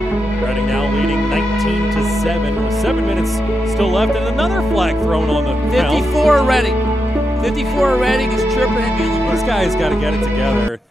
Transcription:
Already playing: A3 E4 F#4 A4
0.11 G#1 G#3 B4
0.42 B4
0.72 G#3
1.03 E4
1.34 G#3
1.64 G#4
1.95 G#3
2.26 B4
2.56 A1 A3 C#4
2.87 E4
3.17 A3
3.48 A4
3.79 A3
4.09 C#5
4.40 A3
4.70 E4
5.01 B1 A3 B3 D4
5.32 D4
5.63 A3
5.93 F#4
6.23 A3
6.54 A4
6.85 A3
7.15 D4
7.46 F#1 F#3 A3 E4 A4
7.76 F#4
8.07 A3
8.38 A4
8.68 A3
8.99 E4
9.30 A3
9.60 F#4
9.91 G#1 G#3 E4 B4
10.22 B4
10.52 G#3

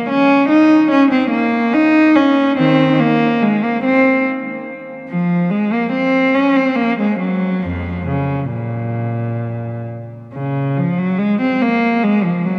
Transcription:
0.09 C#4
0.49 D#4
0.91 C#4
1.11 C4
1.30 A#3
1.74 D#4
2.15 C#4
2.58 D#3 C4
3.00 A#3
3.42 G#3
3.63 A#3
3.84 C4
5.09 F3
5.51 G#3
5.73 A#3
5.92 C4
6.34 C#4
6.56 C4
6.75 A#3
6.99 G#3
7.19 F#3
7.63 F2 F3
8.07 C#3
8.53 A#2
10.33 C#3
10.77 F3
10.98 F#3
11.18 G#3
11.41 C4
11.62 A#3
12.03 G#3
12.23 F3
12.45 F#3

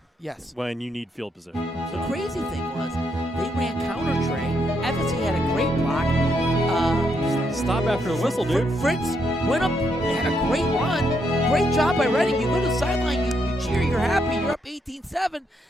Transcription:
1.54 E2 B3 G#4 E5
1.74 E2 B3 G#4 E5
1.94 E2 B3 G#4 E5
2.14 E2 B3 G#4 E5
2.34 E2 B3 G#4 E5
2.54 E2 B3 G#4 E5
2.73 E2 B3 G#4 E5
2.93 E2 B3 G#4 E5
3.13 E2 B3 G#4 E5
3.33 E2 B3 G#4 E5
3.53 E2 B3 G#4 E5
3.74 E2 B3 G#4 E5
3.95 E1 E2 G#3 E4 G#5
4.16 B3 G#4
4.27 F#5
4.36 E1 E2 G#3 E4 G#4 E5
4.57 B3 G#4
4.68 D#5
4.77 E1 E2 G#3 E4 C#5
4.97 B3 G#4
5.09 B4
5.17 E1 E2 C#4 E4 A4 C#5
5.38 A3 C#4
5.48 E5
5.57 E1 E2 C#4 E4 C#5
5.77 A3 C#4
5.88 D#5
5.97 E1 E2 C#4 E4 E5
6.17 A3 C#4
6.28 A5
6.36 E1 E2 B3 E4 G#5
6.55 G#3 G#4 F#5
6.75 E1 E2 B3 E4 E5
6.95 G#3 G#4
7.07 F#5
7.14 C#2 C#3 E3 E4 G#4 E5
7.35 G#3 C#4
7.47 D#5
7.56 B1 B2 B3 E4 B4 D#5
7.76 G#3 G#4
7.91 F#5
7.97 B1 B2 B3 E4 E5
8.18 G#3 G#4
8.38 B1 B2 F#3 D#4
8.59 B3 F#4
8.80 E1 E2 B3 E4 G#5
9.00 E1 E2 B3 E4
9.11 F#5
9.20 E1 E2 B3 E4 G#4 E5
9.40 E1 E2 B3 E4
9.51 D#5
9.60 E1 E2 B3 E4 C#5
9.80 E1 E2 B3 E4
9.91 B4
10.00 E1 E2 C#4 A4 B5
10.20 E1 E2 C#4 A4
10.31 A5
10.40 E1 E2 C#4 A4 G#5
10.60 E1 E2 C#4 A4
10.71 F#5
10.80 E1 E2 C#4 A4 E5
11.00 E1 E2 C#4 A4
11.10 D#5
11.19 E1 E2 B3 G#4 E5
11.39 F#5
11.58 B3 G#4 G#5
11.90 F#5
11.99 C#2 C#3 A3 A4 E5
12.31 C#5
12.40 B1 B2 B3 F#4 B4 E5
12.82 B3 F#4 D#5 F#5
13.15 E5
13.24 D#5
13.57 C#5
13.66 E1 E2 E3 E4 B4 G#5
13.76 G#3
13.87 B3
13.96 G#3 F#5
14.06 E3 G#4 E5
14.16 G#3
14.26 B3
14.36 G#3 D#5
14.46 E3 C#5

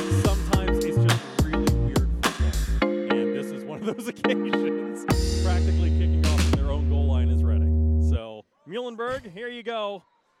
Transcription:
Already playing: G3 D#4 F4 A#4
0.10 G2
0.25 G#1, kick, open hi-hat
0.39 A1
0.53 A#1 G#3 D4 F4 A#4, kick, closed hi-hat
0.67 G#3 D4 F4 A#4
0.81 closed hi-hat
0.96 A#2
1.10 snare, clap, closed hi-hat
1.39 A#1, kick, closed hi-hat
1.53 G#3 D4 F4 A#4
1.67 A#2, kick, closed hi-hat
1.96 kick, closed hi-hat
2.10 A#1
2.24 snare, clap, closed hi-hat
2.39 D2
2.53 G#1, open hi-hat
2.68 A1
2.82 G#3 D4 F4 C5
3.10 G#3 D4 F4 A#4
4.24 G#3 D4 F4 A#4
4.53 G#3 D4 F4 A#4
5.08 D#2 G3 D#4 F4 A#4, kick, crash
6.25 snare
6.39 snare
6.53 kick

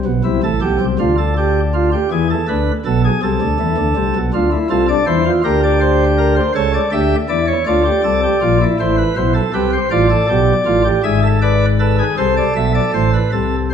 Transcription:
0.05 B1 B2
0.24 C2 C3 E4
0.43 A1 A2 A4
0.61 B1 B2 G4
0.80 C2 C3
0.99 D2 D3 F4
1.18 A4
1.37 G4
1.74 F4
1.92 G4
2.11 E2 E3 G#4
2.30 A4
2.48 D2 D3 B4
2.85 B1 B2 A4
3.04 G#4
3.23 C2 C3 A4
3.41 D2 D3
3.60 E2 E3
3.78 D2 D3
3.97 C2 C3
4.15 B1 B2
4.34 D2 D3 F4
4.52 E4
4.70 C2 C3 F4 A4
4.89 D4 D5
5.07 E2 E3 E4 C5
5.25 F4
5.44 D2 D3 G4 A#4
5.63 D5
5.81 C5
6.18 A#4
6.36 C5
6.55 C#2 C#3 A4 C#5
6.74 D5
6.92 D2 D3 G4 E5
7.29 E2 E3 E4 D5
7.47 C#5
7.67 D2 D3 F4 D5
7.85 G4
8.04 C2 C3 A4
8.23 G4
8.42 A#1 A#2 F4
8.61 E4
8.80 A1 A2 E4 C5
8.98 B4
9.16 B1 B2 E4 C5
9.34 A4
9.54 C2 C3 G4 B4
9.73 C5
9.91 A1 A2 F4 D5
10.10 A4
10.29 B1 B2 G4
10.66 A1 A2 F4
10.85 G4
11.03 G#1 G#2 G#4 E5
11.23 A4
11.42 B4 D5
11.79 A4 B4
11.99 G#4
12.18 C2 C3 A4 C5
12.37 D5
12.56 B1 B2 E5
12.75 D5
12.94 A1 A2 C5
13.13 B4
13.32 C2 C3 A4
13.70 C5

